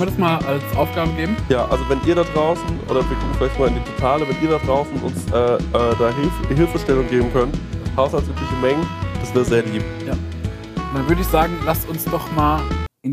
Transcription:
0.08 B2 F#3 B3 D#4 F#4, kick, ride
0.28 B3 D#4 F#4, ride
0.40 G#2 F#3 B3 C#4 D#4 F#4, snare, ride
0.59 B3 C#4 D#4 F#4, ride
0.73 F#2 B2 F#3 B3 D#4 F#4, kick, snare, ride
0.92 B3 D#4 F#4, ride
1.05 D#2 F#3 B3 D#4 F#4, snare, ride
1.25 B3 D#4 F#4, ride
1.38 C#2 A2 E3 A3 C#4 E4, kick, ride
1.57 A3 C#4 E4 F#4, snare, ride
1.71 B1 E3 A3 C#4 E4, snare, ride
1.90 A3 C#4 E4, ride
2.03 A1 A2 E3 A3 C#4 E4, kick, snare, ride
2.23 A3 C#4 E4, ride
2.35 F#1 E3 A3 C#4 E4, snare, ride
2.53 A3 C#4 E4, snare, ride
2.67 E1 E2 B2 E3 G#3 B3 E4, kick, ride
2.88 E3 G#3 B3 E4, ride
3.01 G#1 E3 G#3 B3 E4, snare, ride
3.20 E3 G#3 B3 E4, ride
3.33 A1 A2 E3 A3 C#4 E4, kick, snare, ride
3.52 A3 B3 C#4 E4, ride
3.65 A#1 E3 A3 C#4 E4, snare, ride
3.85 A3 C#4 E4, muted upright bass stroke, snare, ride
3.98 B1 B2 F#3 B3 D#4 F#4, kick, ride
4.17 B3 D#4 F#4, muted upright bass stroke, ride
4.30 C#2 F#3 B3 D#4 F#4, snare, ride
4.50 B3 D#4 F#4, ride
4.63 D#2 B2 F#3 B3 D#4 F#4, kick, snare
4.74 snare
4.82 B3 D#4 F#4
4.95 F#2 F#3 B3 D#4 F#4, snare
5.07 snare
5.15 B3 D#4 F#4, snare
5.27 E2 B2 E3 G#3 B3 E4, kick, ride
5.46 E3 G#3 B3 E4, muted upright bass stroke, ride
5.59 C#2 E3 G#3 B3 E4, snare, ride
5.79 E3 G#3 B3 E4, snare, ride
5.91 B1 E2 B2 E3 G#3 B3 E4, kick, ride
6.11 E3 G#3 B3 E4, muted upright bass stroke, ride
6.23 A1 E3 G#3 B3 E4, snare, ride
6.43 E3 G#3 B3 C#4 E4, kick, ride
6.56 G#1 E2 B2 E3 G#3 B3 E4, kick, ride
6.75 E3 G#3 B3 E4, ride
6.88 F#1 E3 G#3 B3 E4, snare, ride
7.09 E3 G#3 B3 E4, muted upright bass stroke, ride
7.21 E1 E2 B2 E3 G#3 B3 E4, kick, ride
7.41 E3 G#3 B3 E4, ride
7.54 B1 E3 G#3 B3 E4, snare, ride
7.72 E3 G#3 B3 E4, kick, ride
7.85 E2 B2 E3 G#3 B3 E4, kick, ride
8.06 E3 G#3 B3 E4, ride
8.18 D#2 E3 G#3 B3 E4, snare, ride
8.37 E3 G#3 B3 E4, snare, ride
8.50 E2 B2 E3 G#3 B3 E4, kick, ride
8.70 E3 G#3 B3 E4, ride
8.82 F#2 E3 G#3 B3 E4, snare, ride
9.01 E3 G#3 B3 C#4 E4, kick, ride
9.15 E2 G#2 B2 E3 G#3 B3 E4, kick, ride
9.35 E3 G#3 B3 E4, ride
9.47 B2 E3 G#3 B3 E4, snare, ride
9.66 E3 G#3 B3 E4, ride
9.79 E2 G#2 B2 E3 G#3 B3 E4, kick, ride
9.99 E3 G#3 B3 E4, ride
10.12 E2 E3 G#3 B3 E4, snare, ride
10.32 E3 G#3 B3 E4, ride
10.44 A1 A2 E3 A3 C#4 E4, kick, ride
10.64 A3 C#4 E4, ride
10.76 C#2 E3 A3 C#4 E4 F#4, snare, ride
10.96 A3 C#4 E4, ride
11.09 A1 A2 E3 A3 C#4 E4 F#4, kick, ride
11.28 A3 C#4 E4 G#4, ride
11.41 G#1 E3 A3 C#4 E4 A4, snare, ride
11.61 A3 C#4 E4 A4, kick, ride
11.74 A1 A2 E3 A3 C#4 E4, kick, ride
11.94 A3 C#4 E4, ride
12.06 B1 E3 A3 C#4 E4 F#4, snare, ride
12.26 A3 C#4 E4, snare, ride
12.39 C#2 A2 E3 A3 C#4 E4 F#4, kick, ride
12.58 A3 C#4 E4 G#4, ride
12.71 D#2 E3 A3 C#4 E4 A4, snare, ride

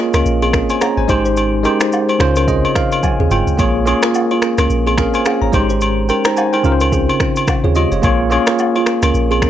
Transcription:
Already playing: A#3 F4 G#4 C#5 D#5
0.14 C#2 C#4 A#4, finger snap, cross-stick, high agogo, shaker
0.26 A#1, shaker
0.42 C4 G#4, high agogo
0.53 C#4 A#4, finger snap, kick, cross-stick, shaker
0.69 C5 G#5, high agogo, shaker
0.81 C#4 G#4 C#5 A#5, finger snap, cross-stick, low woodblock, shaker
0.97 G#1 C5 G#5
1.08 G#1 G#3 D#4 G4 C5, kick, high agogo, shaker
1.25 D#4 C5, shaker
1.37 high agogo, shaker
1.63 G#3 C#4 D#4 G4 A#4 C5, high agogo, shaker
1.80 D#4 C5, finger snap, cross-stick, shaker
1.92 low woodblock, shaker
2.09 D#4 C5, high agogo
2.19 C#2 C#3 C#4 F4 C5 C#5, finger snap, cross-stick, shaker
2.36 C#4 A#4, high agogo, shaker
2.48 C4 G#4 D#5, kick, shaker
2.65 high agogo
2.75 F5, finger snap, kick, cross-stick, shaker
2.92 high agogo, shaker
3.03 G#5, kick, high tom, low woodblock, shaker
3.19 D#2 C4 G#4
3.31 F1 G#3 F4 G5, mid tom, high agogo, shaker
3.47 floor tom, shaker
3.58 A#1 A#3 F4 G#4 C#5, kick, high agogo, shaker
3.85 A#3 C#4 F4 G#4 A#4 C#5, high agogo, shaker
4.02 F4 C#5, finger snap, cross-stick, shaker
4.14 low woodblock, shaker
4.31 F4 C#5, high agogo
4.42 finger snap, cross-stick, shaker
4.58 C#2 C#4 A#4, finger snap, cross-stick, high agogo, shaker
4.70 A#1, shaker
4.87 C4 G#4, high agogo
4.98 C#4 G#4 A#4 F5, finger snap, kick, cross-stick, shaker
5.14 C5 G#5, high agogo, shaker
5.25 C#4 G#4, finger snap, cross-stick, low woodblock, shaker
5.42 G#1 C#5 A#5
5.52 G#1 G#3 D#4 G4 C5, kick, high agogo, shaker
5.70 D#4 C5, shaker
5.81 high agogo, shaker
6.09 C#4 A#4 G5, high agogo, shaker
6.25 D#4 C5 A#5, finger snap, cross-stick, shaker
6.37 C5 G#5, low woodblock, shaker
6.53 D#4 A#4 C5 G5, high agogo
6.63 C#2 C#3 C#4 F4 A#4, shaker
6.72 C5
6.80 C#4 A#4, high agogo, shaker
6.92 C4 G#4, kick, shaker
7.09 high agogo
7.20 finger snap, kick, cross-stick, shaker
7.36 high agogo, shaker
7.47 finger snap, kick, cross-stick, low woodblock, shaker
7.64 D#2 C4 F4 G#4 C#5
7.75 G#3 F4 G4 D#5, high agogo, shaker
7.92 F1 F4 C#5, shaker
8.02 A#1 A#3 F4 G#4 C#5, kick, high agogo, shaker
8.30 A#3 C#4 F4 G#4 A#4 C#5, high agogo, shaker
8.47 F4 C#5, finger snap, cross-stick, shaker
8.59 low woodblock, shaker
8.76 F4 C#5, high agogo
8.86 finger snap, cross-stick, shaker
9.02 C#2 C#4 A#4, finger snap, cross-stick, high agogo, shaker
9.14 A#1, shaker
9.31 C4 G#4, high agogo
9.42 C#4 A#4, finger snap, kick, cross-stick, shaker

